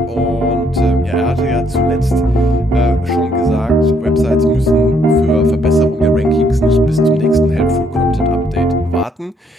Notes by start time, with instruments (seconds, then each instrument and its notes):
0.16 fingered electric bass F1, tine electric piano C4 F4 A4 F5
0.29 fingered electric bass G1
0.41 tine electric piano C4 F4 A4 F5
0.65 fingered electric bass F1
0.76 fingered electric bass C2, tine electric piano C4 F4 A4 F5
1.01 fingered electric bass F2
1.13 tine electric piano C4 F4 A4 F5
1.26 fingered electric bass F1
1.37 tine electric piano C4 F4 A4 F5
1.50 fingered electric bass G1
1.74 fingered electric bass F1, tine electric piano C4 F4 A4 F5
1.99 fingered electric bass C2
2.11 tine electric piano C4 F4 A4 F5
2.23 fingered electric bass A#1
2.35 tine electric piano C4 F4 A4 F5
2.60 fingered electric bass A1
2.71 fingered electric bass C2, tine electric piano C4 F4 A4 F5
2.96 fingered electric bass F2
3.08 tine electric piano C4 F4 A4 G5
3.32 tine electric piano C4 F4 A4 F5
3.45 fingered electric bass D2
3.69 fingered electric bass D#2, tine electric piano A#3 D#4 G4 D#5
4.05 fingered electric bass D#2, tine electric piano A#3 D#4 G4 D#5
4.18 fingered electric bass D2
4.30 tine electric piano A#3 D#4 G4 D#5
4.54 fingered electric bass C2
4.66 fingered electric bass A#1, tine electric piano A#3 D#4 G4 D#5
4.92 fingered electric bass D#3
5.03 tine electric piano A#3 D#4 G4 F5
5.16 fingered electric bass D#2
5.28 tine electric piano A#3 D#4 G4 D#5
5.40 fingered electric bass D2
5.63 fingered electric bass D#2, tine electric piano A#3 D#4 G4 D#5
6.00 fingered electric bass D#2, tine electric piano A#3 D#4 G4 D#5
6.13 fingered electric bass D2
6.24 tine electric piano A#3 D#4 G4 F5
6.49 fingered electric bass C2
6.61 fingered electric bass A#1, tine electric piano A#3 D#4 G4 D#5
6.86 fingered electric bass D#3
6.97 tine electric piano A#3 D#4 G4 D#5
7.23 tine electric piano A#3 D#4 G4 D#5
7.35 fingered electric bass D#2
7.58 fingered electric bass F1, tine electric piano C4 F4 A4 F5
7.94 fingered electric bass F1, tine electric piano C4 F4 A4 G5
8.08 fingered electric bass A1
8.19 tine electric piano C4 F4 A4 F5
8.45 fingered electric bass G1
8.56 fingered electric bass F1, tine electric piano C4 F4 A4 F5
8.80 fingered electric bass F2
8.93 tine electric piano C4 F4 A4 F5